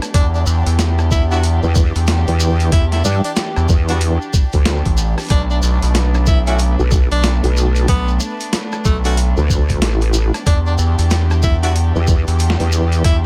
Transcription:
Already playing: string section A3 B3 D4
0.02 cross-stick, closed hi-hat, shekere
0.14 analog synth bass E2, string section E3 D4 G4, tenor saxophone D4, kick, cross-stick, closed hi-hat, shekere
0.34 tenor saxophone D4, shekere
0.46 analog synth bass E2, shekere
0.66 analog synth bass E2, closed hi-hat, shekere
0.79 snare, closed hi-hat, shekere
0.99 cross-stick, shekere
1.11 tenor saxophone E4, kick, shekere
1.31 horn section G3 B3 D4 F#4, tenor saxophone E4, shekere
1.43 closed hi-hat, shekere
1.63 wobble bass E2, shekere
1.75 kick, shekere
1.96 analog synth bass E2, closed hi-hat, shekere
2.07 snare, closed hi-hat, shekere
2.27 wobble bass E2, closed hi-hat, shekere
2.40 shekere
2.60 closed hi-hat, shekere
2.72 analog synth bass E2, tenor saxophone E4, kick, cross-stick, closed hi-hat, shekere
2.92 tenor saxophone E4, snare, closed hi-hat, shekere
3.05 wobble bass G2, tenor saxophone D4, shekere
3.24 tenor saxophone D4, closed hi-hat, shekere
3.36 snare, closed hi-hat, shekere
3.56 analog synth bass E2, cross-stick, shekere
3.69 wobble bass E2, kick, shekere
3.88 horn section G3 B3 D4 F#4, closed hi-hat, shekere
4.01 closed hi-hat, shekere
4.21 shekere
4.34 kick, shekere
4.52 wobble bass D2, kick, closed hi-hat, shekere
4.65 snare, closed hi-hat, shekere
4.85 analog synth bass A1, kick, closed hi-hat, shekere
4.97 shekere
5.18 cross-stick, closed hi-hat, shekere
5.20 closed hi-hat
5.21 closed hi-hat
5.23 closed hi-hat
5.25 closed hi-hat
5.27 closed hi-hat
5.28 tenor saxophone D4, cross-stick, closed hi-hat, shekere
5.30 analog synth bass B1, string section A3 B3, kick, closed hi-hat
5.50 tenor saxophone D4, shekere
5.62 analog synth bass B1, shekere
5.82 analog synth bass B1, closed hi-hat, shekere
5.95 snare, closed hi-hat, shekere
6.14 cross-stick, shekere
6.26 tenor saxophone E4, kick, shekere
6.47 horn section A3 C#4 D4 F#4, tenor saxophone E4, closed hi-hat, shekere
6.58 closed hi-hat, shekere
6.79 wobble bass B1, shekere
6.91 kick, shekere
7.11 analog synth bass B1, tenor saxophone D4, closed hi-hat, shekere
7.23 snare, closed hi-hat, shekere
7.44 wobble bass B1, closed hi-hat, shekere
7.57 shekere
7.76 closed hi-hat, shekere
7.88 analog synth bass B1, tenor saxophone B3, kick, cross-stick, closed hi-hat, shekere
8.08 shekere
8.20 shekere
8.40 closed hi-hat, shekere
8.53 snare, closed hi-hat, shekere
8.72 cross-stick, shekere
8.85 analog synth bass B1, tenor saxophone A3, kick, shekere
9.05 horn section A3 C#4 D4 F#4, tenor saxophone A3, closed hi-hat, shekere
9.17 closed hi-hat, shekere
9.37 wobble bass D2, shekere
9.50 kick, shekere
9.69 kick, closed hi-hat, shekere
9.82 wobble bass A1, snare, closed hi-hat, shekere
10.01 closed hi-hat, shekere
10.14 shekere
10.34 cross-stick, closed hi-hat, shekere
10.46 analog synth bass E2, string section E3 G4, tenor saxophone D4, kick, cross-stick, closed hi-hat, shekere
10.66 tenor saxophone D4, shekere
10.78 analog synth bass E2, shekere
10.99 analog synth bass E2, closed hi-hat, shekere
11.10 snare, closed hi-hat, shekere
11.31 cross-stick, shekere
11.43 tenor saxophone E4, kick, shekere
11.63 horn section G3 B3 D4 F#4, tenor saxophone E4, closed hi-hat, shekere
11.75 closed hi-hat, shekere
11.95 wobble bass E2, shekere
12.07 kick, shekere
12.28 analog synth bass E2, closed hi-hat, shekere
12.39 closed hi-hat, shekere
12.50 snare
12.60 wobble bass E2, closed hi-hat, shekere
12.72 shekere
12.92 closed hi-hat, shekere
13.04 analog synth bass E2, tenor saxophone E4, kick, cross-stick, closed hi-hat, shekere

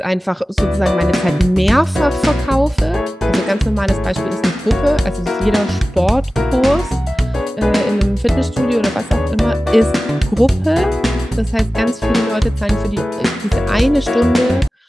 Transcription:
0.58 fm bass D2, grand piano B3 E4 F#4 D5, kick, closed hi-hat, muted conga
0.74 closed hi-hat
0.85 grand piano B3 E4 F#4 D5, closed hi-hat, muted conga
1.01 fm bass D2, closed hi-hat
1.13 fm bass D3, snare, clap, high conga
1.28 fm bass D3, closed hi-hat
1.41 kick, closed hi-hat, low conga
1.56 fm bass D2, closed hi-hat
1.68 fm bass F#2, kick, closed hi-hat, muted conga
1.84 closed hi-hat
1.95 fm bass B1, grand piano B3 E4 F#4 C#5, closed hi-hat, muted conga, low conga
2.11 closed hi-hat
2.23 fm bass B1, snare, clap, high conga
2.39 closed hi-hat
2.51 fm bass A#1, closed hi-hat, high conga
2.66 closed hi-hat
2.78 fm bass A1, kick, closed hi-hat, muted conga
2.93 grand piano A3 E4 G#4 C#5, closed hi-hat
3.06 closed hi-hat
3.21 fm bass A1, grand piano A3 E4 G#4 B4, closed hi-hat
3.34 snare, clap, high conga
3.49 closed hi-hat
3.61 fm bass C#2, kick, closed hi-hat, low conga
3.76 closed hi-hat
3.88 fm bass G#1, grand piano A3 E4 G#4 C#5, kick, closed hi-hat, muted conga
4.04 closed hi-hat
4.16 grand piano A3 E4 G#4 C#5, closed hi-hat, muted conga, low conga
4.32 closed hi-hat
4.44 snare, clap, high conga
4.59 closed hi-hat
4.71 fm bass F#1, grand piano A#3 E4 F#4 C#5, kick, closed hi-hat, high conga
4.87 closed hi-hat
4.99 kick, closed hi-hat, muted conga
5.15 closed hi-hat
5.26 grand piano A#3 E4 F#4 A#4, closed hi-hat, muted conga
5.41 fm bass F#1, closed hi-hat
5.53 fm bass F#2, snare, clap, high conga
5.69 fm bass F#2, closed hi-hat
5.81 kick, closed hi-hat, low conga
5.96 fm bass E2, closed hi-hat
6.08 fm bass F#1, kick, closed hi-hat, muted conga
6.24 closed hi-hat
6.36 fm bass A#1, grand piano A#3 E4 F#4 A#4, closed hi-hat, muted conga, low conga
6.51 closed hi-hat
6.63 fm bass F#1, grand piano C#6, snare, clap, high conga
6.79 grand piano A#5, closed hi-hat
6.91 fm bass C2, grand piano F#5, closed hi-hat, high conga
7.07 grand piano E5, closed hi-hat
7.19 fm bass B1, kick, closed hi-hat, muted conga
7.34 grand piano B3 D4 G#4 C#5, closed hi-hat
7.47 closed hi-hat
7.61 fm bass B1, grand piano B3 D4 G#4 B4, closed hi-hat
7.74 snare, clap, high conga
7.89 closed hi-hat
8.01 fm bass B1, kick, closed hi-hat
8.17 closed hi-hat
8.29 fm bass E2, grand piano B3 D4 G#4 E5, kick, closed hi-hat, muted conga
8.44 closed hi-hat
8.56 grand piano B3 D4 G#4 C#5, closed hi-hat, muted conga, low conga
8.72 closed hi-hat
8.84 snare, clap, high conga
8.99 closed hi-hat
9.11 fm bass D#2, grand piano B3 D4 G#4 C#5, kick, closed hi-hat, high conga
9.27 closed hi-hat
9.39 fm bass D2, grand piano B3 E4 F#4 D5, kick, closed hi-hat, muted conga
9.55 closed hi-hat
9.66 grand piano B3 E4 F#4 D5, closed hi-hat
9.81 fm bass D2, closed hi-hat
9.94 fm bass D3, snare, clap, high conga
10.09 fm bass D3, closed hi-hat
10.22 kick, closed hi-hat, low conga
10.36 fm bass D2, closed hi-hat
10.49 fm bass F#2, kick, closed hi-hat, muted conga
10.64 closed hi-hat
10.76 fm bass B1, grand piano B3 E4 F#4 G#4, closed hi-hat, muted conga, low conga
10.92 closed hi-hat
11.04 fm bass B1, snare, clap, high conga
11.19 closed hi-hat
11.31 fm bass A#1, closed hi-hat, high conga
11.47 closed hi-hat
11.59 fm bass A1, kick, closed hi-hat, muted conga
11.74 grand piano A3 E4 G#4 C#5, closed hi-hat
11.87 closed hi-hat, muted conga
12.02 fm bass A1, grand piano A3 E4 G#4 C#5, closed hi-hat
12.15 snare, clap, high conga
12.30 closed hi-hat
12.42 fm bass C#2, kick, closed hi-hat, low conga
12.57 closed hi-hat
12.69 fm bass G#1, grand piano A3 E4 G#4 C#5, kick, closed hi-hat, muted conga
12.85 closed hi-hat
12.96 grand piano A3 E4 G#4 B4, closed hi-hat, muted conga, low conga
13.12 closed hi-hat
13.24 snare, clap, high conga
13.40 closed hi-hat
13.51 fm bass F#1, grand piano A#3 E4 F#4 C#5, kick, closed hi-hat, high conga
13.67 closed hi-hat
13.79 kick, closed hi-hat, muted conga
13.95 closed hi-hat
14.06 grand piano A#3 E4 F#4 C#5, closed hi-hat, muted conga
14.22 fm bass E2, closed hi-hat
14.35 snare, clap, high conga
14.50 fm bass F#2, closed hi-hat
14.62 kick, closed hi-hat, low conga

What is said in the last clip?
einfach sozusagen meine Zeit mehrfach verkaufe. Also ganz normales Beispiel ist eine Gruppe, also jeder Sportkurs äh, in einem Fitnessstudio oder was auch immer ist Gruppe. Das heißt, ganz viele Leute zahlen für die äh, diese eine Stunde,